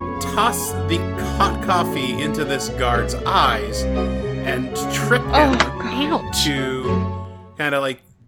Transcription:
Already playing: french horn section B3 C#4, oboe C#5, flute section B5
0.08 clarinet A4
0.14 double bass section F1, cello section F2, clarinet G#4, violin section F5
0.39 viola section B3 G#4, violin section C#5 G#5
0.65 double bass section F#1, cello section F#2, french horn section A3 C#4, clarinet A4, oboe C#5, violin section F#5, flute section A5
0.90 viola section A3 F#4, violin section C#5 E5
1.16 cello section C#2, double bass section C#2, clarinet F#4, violin section F#5
1.41 viola section A3 F#4, clarinet E4, violin section C#5
1.67 double bass section A1, cello section A2, clarinet F#4, violin section C#5
1.92 viola section A3 F#4, violin section C#5 D5
2.18 double bass section A1, cello section A2, clarinet A4, violin section C#5
2.43 viola section A3 F#4, violin section C#5 F#5
2.69 double bass section B1, cello section B2, clarinet B4, violin section E5
2.94 viola section G#3 G#4, french horn section G#3 D4, violin section D5, oboe D5, flute section G#5
3.19 double bass section B1, cello section B2, clarinet A4, violin section D5
3.45 viola section G#3 G#4, french horn section G#3 D4, clarinet G#4, violin section D5, oboe D5, flute section G#5
3.70 double bass section C2, cello section C3, clarinet C5, violin section D#5
3.95 viola section A3 F#4, french horn section A3 F#4, oboe D#5, violin section D#5, flute section F#5
4.21 double bass section C2, cello section C3, clarinet G#4
4.46 viola section A3 F#4, french horn section A3 F#4, clarinet F#4, violin section D#5, oboe D#5, flute section F#5
4.71 double bass section C#2, cello section C#3, clarinet A4, oboe C#5, violin section F#5, flute section F#5
4.98 viola section A3 F#4, french horn section A3 F#4, clarinet G#4, violin section C#5
5.23 double bass section C#2, cello section C#3, oboe D5, violin section G#5, flute section B5
5.50 viola section B3 F4, french horn section B3 F4, clarinet F4, violin section D5
5.75 double bass section F#1, cello section F#2, clarinet F#4, oboe C#5, flute section A5, violin section A5
6.03 french horn section A3 F#4, viola section A3 F#4, violin section C#5
6.29 double bass section C#2, cello section C#2, oboe F#5
6.56 viola section A3 F#4, french horn section A3 F#4, violin section C#5, oboe E5
6.82 double bass section F#1, cello section F#2, viola section A3, french horn section A3 F#4, clarinet F#4, violin section A4 C#5, oboe C#5, flute section A5

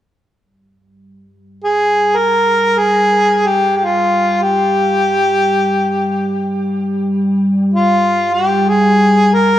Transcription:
0.42 ambient pad G3
1.64 harmonica G#4
2.16 harmonica A#4
2.78 harmonica G#4
3.46 harmonica G4
3.76 harmonica G4
3.85 harmonica F4
4.42 harmonica G4
7.74 harmonica F4
8.33 harmonica G4
8.68 harmonica G#4
9.34 harmonica A#4

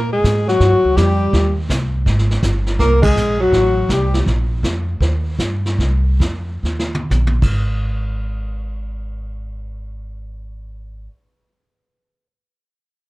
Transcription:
Already playing: upright bass A#2, alto saxophone A#4
0.12 tenor saxophone G#3, alto saxophone G#4
0.24 upright bass G#2, kick, snare, hi-hat pedal
0.47 tenor saxophone F#3, alto saxophone F#4, snare
0.60 upright bass G2, brush sweep, kick, snare
0.72 upright bass D#2
0.84 upright bass C#2
0.96 upright bass F2, tenor saxophone G3, alto saxophone G4, kick, snare, hi-hat pedal
1.33 upright bass D#2, brush sweep, kick, snare
1.69 upright bass C2, kick, snare, hi-hat pedal
2.06 upright bass G#1, brush sweep, kick, snare
2.18 snare
2.31 snare
2.43 upright bass G1, kick, snare, hi-hat pedal
2.66 snare
2.79 upright bass C2, tenor saxophone A#3, alto saxophone A#4, brush sweep, kick, snare
3.02 tenor saxophone G#3, alto saxophone G#4, kick, crash
3.15 upright bass A#1, hi-hat pedal
3.40 tenor saxophone F#3, alto saxophone F#4
3.52 upright bass A1, brush sweep, kick, snare
3.89 upright bass C2, tenor saxophone G3, alto saxophone G4, kick, snare, hi-hat pedal
4.14 snare
4.26 upright bass A#1, brush sweep, kick, snare
4.63 upright bass F2, kick, snare, hi-hat pedal
5.00 upright bass D#2, brush sweep, kick, snare
5.39 upright bass G2, kick, snare, hi-hat pedal
5.66 snare
5.78 upright bass C2, brush sweep, kick, snare
6.20 upright bass F2, kick, snare, hi-hat pedal
6.63 upright bass D#2, snare
6.79 snare
6.95 high tom
7.10 upright bass A#1, hi-hat pedal, high tom
7.27 high tom
7.42 upright bass G#1, kick, crash

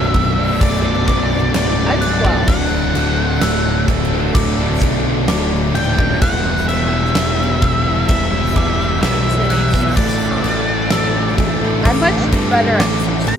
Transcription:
Already playing: picked electric bass B0, distorted electric guitar B1 F#2 B2 F#3 A3 D4, string section F#3 B4 A5 D6, lead electric guitar E5
0.14 distorted electric guitar B2 F#3 A3 D4, glockenspiel E6, muted distorted electric guitar stroke, kick, crash
0.37 distorted electric guitar B2 F#3 A3 D4
0.61 picked electric bass B0, lead electric guitar D5, kick, crash
0.84 distorted electric guitar B2 F#3 A3 D4
1.07 picked electric bass B0, distorted electric guitar B2 F#3 A3 D4, glockenspiel D6, kick, crash
1.54 picked electric bass C#1, distorted electric guitar B1 F#2 B2 F#3 A3 D4, lead electric guitar D5, snare, crash
1.77 distorted electric guitar B2 F#3 A3 D4
2.01 distorted electric guitar B2 F#3 A3 D4, glockenspiel F#6, muted distorted electric guitar stroke, crash
2.24 distorted electric guitar B2 F#3 A3 D4, kick
2.47 picked electric bass D1, distorted electric guitar D2 A2 D3 F#3 A3 D4, string section D5, lead electric guitar F#5, kick, crash
2.94 picked electric bass D1, distorted electric guitar D3 F#3 A3 D4, crash
3.41 picked electric bass D1, distorted electric guitar D2 A2 D3 F#3 A3 D4, glockenspiel E6, snare, crash
3.64 distorted electric guitar D3 F#3 A3 D4
3.87 picked electric bass D1, distorted electric guitar D3 F#3 A3 D4, muted distorted electric guitar stroke, kick, crash
4.11 distorted electric guitar D3 F#3 A3 D4
4.35 picked electric bass D1, glockenspiel D6, kick, crash
4.58 distorted electric guitar D3 F#3 A3 D4
4.81 picked electric bass B1, distorted electric guitar D3 F#3 A3 D4, kick, crash
5.28 picked electric bass D1, distorted electric guitar D2 A2 D3 F#3 A3 D4, glockenspiel D6, snare, crash
5.51 distorted electric guitar D3 F#3 A3 D4
5.74 picked electric bass D#1, distorted electric guitar D3 F#3 A3 D4, lead electric guitar G5, muted distorted electric guitar stroke, crash
5.98 distorted electric guitar D3 F#3 A3 D4, kick
6.21 picked electric bass E1, distorted electric guitar E2 B2 E3 G3 B3 E4, string section G4 E5 B5 E6, lead electric guitar F#5, glockenspiel F#6, kick, crash
6.68 distorted electric guitar E3 G3 B3 E4, lead electric guitar E5, crash
7.15 picked electric bass E1, distorted electric guitar E2 B2 E3 G3 B3 E4, snare, crash
7.39 distorted electric guitar E3 G3 B3 E4
7.62 distorted electric guitar E3 G3 B3 E4, glockenspiel E6, muted distorted electric guitar stroke, kick, crash
7.86 distorted electric guitar E3 G3 B3 E4
8.08 picked electric bass E1, lead electric guitar E5, kick, crash
8.33 distorted electric guitar E3 G3 B3 E4
8.56 picked electric bass E1, distorted electric guitar E3 G3 B3 E4, glockenspiel D6, kick, crash
9.02 picked electric bass B1, distorted electric guitar E2 B2 E3 G3 B3 E4, lead electric guitar E5, snare, crash
9.26 distorted electric guitar E3 G3 B3 E4
9.50 distorted electric guitar E3 G3 B3 E4, glockenspiel F#6, muted distorted electric guitar stroke, crash
9.73 distorted electric guitar E3 G3 B3 E4, kick
9.96 picked electric bass A1, distorted electric guitar A2 E3 A3 D4 E4 A4, string section A4 D6, lead electric guitar D5, kick, crash
10.43 picked electric bass A1, distorted electric guitar A3 D4 E4 A4, crash
10.90 picked electric bass A1, distorted electric guitar A2 E3 A3 D4 E4 A4, glockenspiel E6, snare, crash
11.15 distorted electric guitar A3 D4 E4 A4
11.38 picked electric bass A1, distorted electric guitar A3 D4 E4 A4, muted distorted electric guitar stroke, kick, crash
11.62 distorted electric guitar A3 D4 E4 A4
11.85 picked electric bass A1, glockenspiel D6, kick, crash
12.09 distorted electric guitar A3 D4 E4 A4
12.32 picked electric bass G2, distorted electric guitar A3 D4 E4 A4, kick, crash
12.79 picked electric bass A1, distorted electric guitar A2 E3 A3 D4 E4 A4, glockenspiel D6, snare, crash
13.03 distorted electric guitar A3 D4 E4 A4
13.27 picked electric bass A1, distorted electric guitar A3 D4 E4 A4, lead electric guitar B5, muted distorted electric guitar stroke, crash

